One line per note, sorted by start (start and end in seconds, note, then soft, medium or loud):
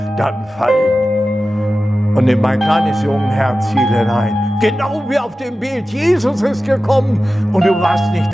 0.00 0.65 G#2 medium
0.00 0.20 D#5 medium
0.00 0.41 G5 soft
0.68 5.26 G#2 medium
0.68 2.12 C5 medium
2.61 4.04 G5 medium
3.77 5.20 G#5 medium
5.31 8.32 G#2 medium
7.61 8.32 F5 medium
7.85 8.32 G#5 soft